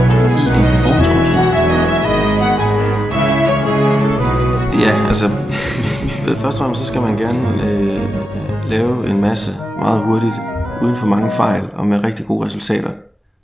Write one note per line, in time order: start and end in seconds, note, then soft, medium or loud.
0.00 0.40 B1 loud
0.00 0.40 B2 loud
0.00 0.42 B2 loud
0.00 0.45 B2 medium
0.00 0.46 E4 medium
0.00 0.10 B4 loud
0.00 0.11 B4 loud
0.00 0.48 G#5 medium
0.10 0.28 G#3 medium
0.10 0.48 G#3 medium
0.10 0.29 A3 loud
0.10 0.28 G#4 medium
0.10 0.28 A4 loud
0.10 0.18 A4 medium
0.27 0.35 G#3 medium
0.27 0.46 B3 medium
0.27 0.46 E4 medium
0.27 0.48 E4 medium
0.27 0.46 G#4 loud
0.27 0.36 G#4 loud
0.27 0.81 B4 medium
0.45 0.93 B1 loud
0.45 0.93 B2 loud
0.45 1.01 B2 medium
0.45 0.63 D#3 medium
0.45 0.63 B3 loud
0.45 0.98 D#4 loud
0.45 0.63 D#4 medium
0.45 0.63 B4 loud
0.45 0.64 B4 loud
0.45 0.99 F#5 medium
0.60 0.81 F#3 medium
0.60 0.80 D#4 loud
0.60 0.81 F#4 medium
0.60 0.80 D#5 loud
0.60 0.69 D#5 loud
0.64 2.07 F#3 medium
0.64 0.79 D#5 loud
0.81 0.99 D#3 medium
0.81 0.99 D#4 medium
0.81 0.98 D#4 loud
0.81 1.01 D#4 medium
0.81 1.70 B4 medium
0.81 0.87 D#5 loud
0.81 0.98 D#5 loud
0.81 0.99 D#5 loud
0.98 1.46 E1 loud
0.98 1.48 E2 loud
0.98 1.46 E2 loud
0.98 2.07 E2 medium
0.98 1.15 E3 medium
0.98 1.15 B3 medium
0.98 1.34 E4 loud
0.98 1.48 F#4 loud
0.98 1.34 E5 loud
0.98 1.35 E5 loud
0.98 1.49 G#5 medium
1.16 2.07 B2 medium
1.16 1.34 F#3 medium
1.16 1.34 G#3 medium
1.33 1.52 E3 medium
1.33 2.40 G#3 medium
1.33 1.52 B3 medium
1.33 1.51 F#4 loud
1.33 1.52 F#5 loud
1.33 1.43 F#5 loud
1.51 1.99 E1 loud
1.51 1.99 E2 loud
1.51 1.69 F#3 medium
1.51 1.69 G#3 medium
1.51 1.60 E4 loud
1.51 2.04 F#4 loud
1.51 1.87 F#4 medium
1.51 1.69 E5 loud
1.51 2.07 G#5 loud
1.68 1.86 E3 medium
1.68 1.86 B3 medium
1.68 1.77 D#4 loud
1.68 2.77 B4 medium
1.68 1.87 D#5 loud
1.68 1.88 D#5 loud
1.86 2.05 F#3 medium
1.86 2.05 G#3 medium
1.86 2.04 E4 loud
1.86 2.07 F#4 medium
1.86 2.04 E5 loud
1.86 2.05 E5 loud
2.04 2.53 G#1 loud
2.04 2.53 G#2 loud
2.04 3.13 G#2 medium
2.04 2.22 D#3 medium
2.04 2.22 B3 medium
2.04 2.41 D#4 loud
2.04 2.57 G#4 medium
2.04 2.39 D#5 loud
2.04 2.40 D#5 loud
2.04 2.41 D#5 loud
2.04 2.58 B5 medium
2.24 3.13 D#3 medium
2.24 2.41 G#3 medium
2.24 2.41 D#4 medium
2.38 2.59 D#3 medium
2.38 3.47 G#3 medium
2.38 2.59 B3 medium
2.38 2.59 F#4 loud
2.38 2.57 F#5 loud
2.38 2.48 F#5 loud
2.38 2.58 F#5 loud
2.57 3.06 G#1 loud
2.57 3.06 G#2 loud
2.57 2.76 G#3 medium
2.57 2.76 D#4 medium
2.57 3.11 G#4 medium
2.57 2.76 G#4 loud
2.57 2.94 G#4 medium
2.57 2.63 G#5 loud
2.57 2.66 G#5 loud
2.57 2.67 G#5 medium
2.57 3.11 B5 medium
2.76 2.93 D#3 medium
2.76 2.93 B3 medium
2.76 3.14 B4 medium
2.94 3.12 G#3 medium
2.94 3.12 D#4 medium
2.94 4.21 G#4 medium
3.11 3.60 C#2 loud
3.11 3.59 C#3 loud
3.11 4.21 C#3 medium
3.11 3.28 E3 medium
3.11 3.28 C#4 medium
3.11 3.46 E4 loud
3.11 3.62 G#4 medium
3.11 3.45 E5 loud
3.11 3.61 C#6 medium
3.29 3.47 G#3 medium
3.29 4.21 C#4 medium
3.29 3.47 E4 medium
3.47 3.65 E3 medium
3.47 4.21 G#3 medium
3.47 3.65 C#4 medium
3.47 3.66 C#4 loud
3.47 3.65 C#5 loud
3.47 3.54 C#5 loud
3.47 3.66 C#5 loud
3.64 4.14 C#2 medium
3.64 4.13 C#3 loud
3.64 4.01 G#3 loud
3.64 3.83 G#3 medium
3.64 4.00 E4 medium
3.64 3.83 E4 medium
3.64 4.00 G#4 loud
3.64 4.22 G#4 medium
3.64 4.01 G#4 medium
3.64 4.20 C#6 medium
3.82 3.99 E3 medium
3.82 3.99 C#4 medium
3.82 4.21 C#5 medium
3.99 4.19 G#3 medium
3.99 4.17 A3 medium
3.99 4.19 E4 medium
3.99 4.21 E4 medium
3.99 4.18 A4 loud
3.99 4.19 A4 medium
4.18 4.68 B1 medium
4.18 4.75 B2 medium
4.18 4.68 B2 medium
4.18 4.36 F#3 medium
4.18 4.33 B3 medium
4.18 4.35 D#4 medium
4.18 4.58 F#4 medium
4.18 4.36 B4 loud
4.18 4.35 B4 loud
4.18 4.36 B4 loud
4.18 4.57 D#6 medium
4.34 4.54 B3 medium
4.34 4.55 B3 medium
4.34 4.76 B3 medium
4.34 4.55 F#4 medium
4.34 4.55 B4 medium
4.39 4.56 B4 medium
4.55 4.74 F#3 medium
4.55 4.73 D#4 medium
4.55 4.74 F#4 medium
4.55 4.63 F#4 loud
4.55 5.10 F#4 medium
4.73 5.24 G#1 medium
4.73 5.23 G#2 medium
4.73 5.31 G#2 medium
4.73 5.28 G#3 medium
4.73 4.91 D#4 medium
4.73 4.91 F#4 medium
4.73 5.11 F#4 medium
4.73 5.29 G#4 medium
4.73 5.28 G#4 medium
4.73 5.10 D#6 medium
4.92 5.31 C4 medium
4.92 5.12 C4 medium
4.92 5.11 G#4 medium
5.10 6.28 C#3 soft
5.10 5.29 D#4 medium
5.10 5.29 F#4 medium
5.10 5.31 F#4 medium
5.10 5.31 D#5 medium
5.15 6.30 G#3 soft
5.19 6.32 F4 soft
5.24 6.30 C#5 soft
5.29 5.37 C#2 soft
5.29 5.36 C#3 soft
5.29 5.46 G#3 soft
5.29 6.32 F4 soft
5.29 7.37 C#5 soft
5.47 5.54 C#2 soft
5.47 5.54 C#3 soft
5.47 5.55 C#3 soft
5.65 5.73 C#2 soft
5.65 5.72 C#3 soft
5.65 5.73 F3 soft
5.83 5.91 C#2 medium
5.83 5.90 C#3 medium
5.83 5.99 G#3 soft
6.01 6.08 C#2 soft
6.01 6.08 C#3 soft
6.17 6.25 C#2 soft
6.17 7.34 A2 soft
6.17 6.26 C#3 soft
6.17 6.26 F3 soft
6.22 7.36 A3 soft
6.27 7.39 E4 soft
6.31 7.36 C#5 soft
6.36 6.43 A1 medium
6.36 6.43 A2 medium
6.36 6.53 A3 medium
6.36 7.42 E4 soft
6.53 6.60 A1 soft
6.53 6.61 A2 soft
6.53 6.62 C#3 soft
6.71 6.78 A1 soft
6.71 6.78 A2 soft
6.71 6.80 E3 soft
6.88 6.96 A1 medium
6.88 6.95 A2 medium
6.88 7.05 A3 medium
7.06 7.14 A1 soft
7.06 7.13 A2 soft
7.06 7.14 C#3 medium
7.23 7.31 A1 soft
7.23 8.42 G2 soft
7.23 7.31 A2 medium
7.23 7.30 E3 medium
7.28 8.44 A#3 soft
7.33 8.38 D#4 soft
7.37 7.58 A#3 medium
7.37 8.49 C#5 soft
7.37 8.47 C#5 medium
7.42 7.49 G1 medium
7.42 7.49 G2 medium
7.42 9.37 D#4 medium
7.60 7.67 G1 soft
7.60 7.67 G2 medium
7.60 7.67 D#3 soft
7.76 7.84 G1 soft
7.76 7.86 G2 soft
7.76 7.83 G3 soft
7.95 8.03 G1 medium
7.95 8.03 G2 medium
7.95 8.12 A#3 medium
8.13 8.21 G1 soft
8.13 8.21 G2 soft
8.13 8.20 D#3 soft
8.30 8.40 G1 soft
8.30 8.39 G2 soft
8.30 9.50 G#2 soft
8.30 8.37 G3 soft
8.35 9.52 G#3 soft
8.39 9.93 D#4 soft
8.44 9.57 C5 soft
8.48 8.58 G#1 soft
8.48 9.00 G#2 medium
8.48 8.57 G#2 soft
8.48 8.66 G#3 soft
8.48 9.40 C5 soft
8.68 8.76 G#1 soft
8.68 8.75 G#2 soft
8.68 8.75 C3 soft
8.85 8.94 G#1 soft
8.85 8.92 G#2 soft
8.85 8.93 D#3 soft
9.03 9.12 G#1 soft
9.03 9.11 G#2 soft
9.03 9.20 G#3 soft
9.21 9.30 G#1 soft
9.21 9.28 G#2 soft
9.21 9.30 C3 soft
9.39 9.49 G#1 soft
9.39 9.47 G#2 soft
9.39 9.47 D#3 soft
9.58 10.66 D#3 soft
9.58 10.13 D#4 soft
9.58 10.66 A#4 soft
9.58 9.75 D#5 medium
9.76 10.66 G3 soft
9.76 9.82 F5 medium
9.94 11.19 D#4 soft
9.94 10.29 G5 medium
10.12 10.65 C4 soft
10.12 10.47 A#4 soft
10.30 10.67 G4 soft
10.30 10.48 F5 medium
10.48 10.67 A#4 soft
10.48 10.66 D#5 medium
10.65 11.57 B2 soft
10.65 11.57 B3 medium
10.65 11.18 B4 soft
10.65 11.01 C#5 medium
10.84 11.57 B3 soft
11.02 11.57 F#3 soft
11.02 11.08 B4 medium
11.18 11.54 D#4 soft
11.18 11.57 B4 soft
11.18 11.57 D#5 medium
11.38 11.57 B4 soft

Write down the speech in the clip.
i en performancekultur? Ja, altså først og fremmest så skal man gerne øh, lave en masse meget hurtigt, uden for mange fejl og med rigtig gode resultater.